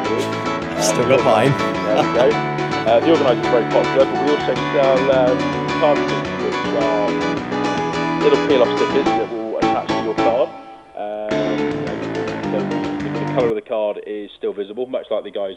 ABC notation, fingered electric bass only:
X:1
M:4/4
L:1/16
Q:1/4=107
K:Amix
V:1 name="Fingered electric bass" clef=bass
A,,,3 E,, E,,3 A,, A,,,2 G,,2 F,,2 E,,2 | D,,3 A,,, A,,,3 D, D,,3 D,, A,,,2 z D,, | D,,3 F,, F,,3 D, D,,3 D,, F,,2 z B,,, | E,,3 B,,, B,,,3 E, E,,3 E,, B,,,2 z B,,, |
A,,, z3 A,,, z A,,, z A,,, z6 z | [K:Dm] D,,3 A,,, A,,,3 A,,, G,,,3 G,,, G,,,3 A,,, |]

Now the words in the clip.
years. Um, Still got organi- mine. There you go. Uh, the organizer is very popular, but we also sell um, card skins, which are little peel-off stickers that will attach to your card. Um, you know, so the, the, the colour of the card is still visible, much like the guys